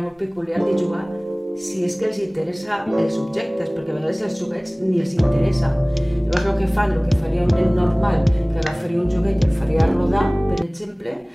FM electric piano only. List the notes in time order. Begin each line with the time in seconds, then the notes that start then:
0.56 G3 D4 F4
0.60 A4 C5
2.86 A3 E4 G4
2.91 B4 C#5
5.17 C3 A3 E4 F4
5.22 C5 D5
7.46 A2 A3 E4 F4
7.52 C5 E5
9.77 G3 D4 F4
9.82 C4 A4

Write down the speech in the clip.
molt peculiar de jugar si és que els interessa els objectes, perquè a vegades els joguets ni els interessa. Llavors el que fan, el que faria un nen normal, que agafaria un joguet i el faria rodar, per exemple,